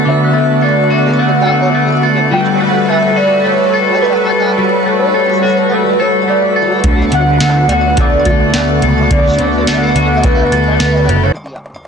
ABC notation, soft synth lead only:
X:1
M:4/4
L:1/16
Q:1/4=106
K:D
V:1 name="Soft synth lead"
e4 d4 f4 z4 | g3/2 g/2 f2 e2 d2 c4 B3 z | c8 B2 c2 d3 z | z2 f4 f2 d6 z2 |
d4 f4 B4 B3 c |]